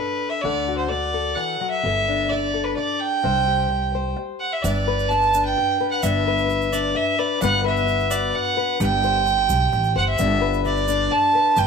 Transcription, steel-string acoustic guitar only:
Already playing: D4 A4
0.44 D3 A4
0.68 F#4
0.91 muted steel-string acoustic guitar stroke
1.14 A4
1.36 E3
1.60 F#3
1.85 G2 A4
2.08 D4
2.31 muted steel-string acoustic guitar stroke
2.54 A4
2.77 muted steel-string acoustic guitar stroke
3.23 C3 C5
3.47 G4
3.70 muted steel-string acoustic guitar stroke
3.95 C5
4.16 muted steel-string acoustic guitar stroke
4.64 G2 D4
4.88 B4
5.11 muted steel-string acoustic guitar stroke
5.35 D4
5.57 muted steel-string acoustic guitar stroke
5.80 B4
6.03 G2 D4
6.27 B4
6.48 muted steel-string acoustic guitar stroke
6.73 D4
6.95 muted steel-string acoustic guitar stroke
7.19 B4
7.41 G2 B3 D4 F#4 B4
7.64 B4
7.87 muted steel-string acoustic guitar stroke
8.10 F#4
8.33 muted steel-string acoustic guitar stroke
8.57 B4
8.80 G2 G4
9.04 C5
9.26 muted steel-string acoustic guitar stroke
9.50 G4
9.72 muted steel-string acoustic guitar stroke
9.96 C5
10.19 G2 D4
10.42 B4
10.65 muted steel-string acoustic guitar stroke
10.88 D4
11.11 muted steel-string acoustic guitar stroke
11.35 B4
11.57 G2 D4

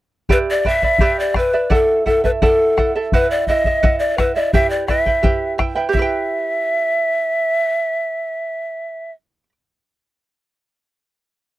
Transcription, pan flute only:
0.32 B4
0.51 D5
0.68 E5
1.20 D5
1.38 B4
1.74 A4
2.07 A4
2.25 B4
2.44 A4
3.14 B4
3.31 D5
3.48 D#5
3.99 D5
4.18 B4
4.35 D5
4.53 E5
4.70 D5
4.87 E5
5.92 E5

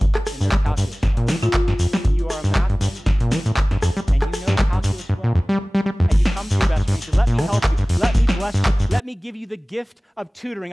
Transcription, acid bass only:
0.01 G2
0.41 G2
0.52 G3
0.66 G2
0.78 G2
1.03 G2
1.17 A#2
1.28 F3
1.43 A2
1.68 G2
1.79 F2
1.93 G3
2.05 G2
2.44 G2
2.55 G3
2.70 G2
2.81 G2
3.06 G2
3.20 A#2
3.32 F3
3.46 A2
3.71 G2
3.82 F2
3.97 G3
4.08 G2
4.47 G2
4.59 G3
4.73 G2
4.84 G2
5.09 G2
5.24 A#2
5.35 F2
5.49 G3
5.75 G3
5.86 G3
6.00 F2
6.11 G2
6.51 G2
6.62 G3
6.76 G2
6.88 G2
7.13 G2
7.27 A#2
7.38 F3
7.53 A2
7.78 G2
7.89 F2
8.03 G3
8.15 G2
8.54 G2
8.66 G3
8.80 G2
8.91 G2

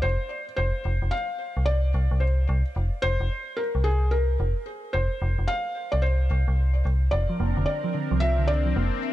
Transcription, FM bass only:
0.04 F1
0.58 F1
0.85 F1
1.02 F1
1.57 C2
1.94 C2
2.11 C2
2.49 C2
2.76 F1
3.03 F1
3.20 F1
3.75 C2
4.40 F1
4.94 F1
5.22 F1
5.39 F1
5.93 C2
6.31 C2
6.48 C2
6.85 C2
7.13 F1
7.40 F1
7.57 F1
8.11 C2
8.76 F1

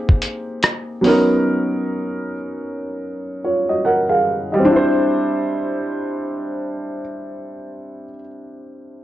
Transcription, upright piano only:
Already playing: A#3 C4 D#4 G4 G#4
1.01 F#3 B3 C#4
1.06 D#4 A#4
3.44 F4 C#5
3.69 F#4 D#5
3.85 A#4 F#5
4.09 G#4 F5
4.52 G3 F#4 D#5
4.59 C4
4.65 D4
4.71 E4
4.76 C5

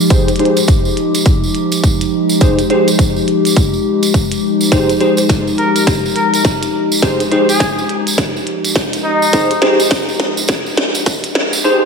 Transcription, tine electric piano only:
0.11 D#4 G4 G#4 C5
0.39 D#4 G4 G#4 C5
2.41 D#4 G4 G#4 C5
2.70 D#4 G4 G#4 C5
4.72 D#4 G4 G#4 C5
5.01 D#4 G4 G#4 C5
7.02 D#4 G4 G#4 C5
7.32 D#4 G4 G#4 C5
9.34 D#4 G4 G#4 C5
9.62 D#4 G4 G#4 C5
11.64 D#4 G4 G#4 C5

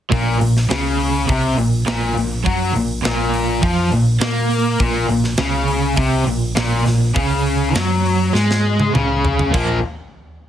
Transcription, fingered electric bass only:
0.12 A#1
0.41 A#1
0.70 C#2
1.29 C2
1.58 A#1
2.17 A#1
2.46 F#2
2.75 A#1
3.04 A#1
3.63 F2
3.92 A#1
4.20 A#2
4.81 A#1
5.09 A#1
5.38 C#2
5.98 C2
6.27 A#1
6.57 A#1
6.87 A#1
7.16 C#2
7.75 F#2
8.34 G#2
8.94 C#2
9.54 A#1

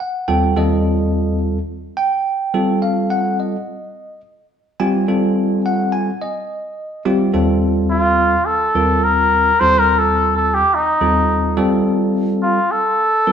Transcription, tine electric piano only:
0.00 F#5
0.28 D#2 G3 C4 F4 A4 G5
0.56 D#2 G3 C4 F4 A4 D#5
1.97 G5
2.54 G3 C4 F4 A4
2.82 F5
3.10 F#5
3.40 D#5
4.80 G3 C4 F4 G4 G#5
5.08 G3 C4 F4 A4
5.66 F#5
5.92 G#5
6.22 D#5
7.05 G3 C4 F4 G4
7.34 D#2 G3 C4 F4 A4
8.75 D#2 G3 C4 F4 A#4
9.61 D#2 G3 C4 F4 A4
11.01 D#2 G3 C4 F4 A4
11.57 G3 C4 F4 A4
13.27 G3 C4 F4 A#4

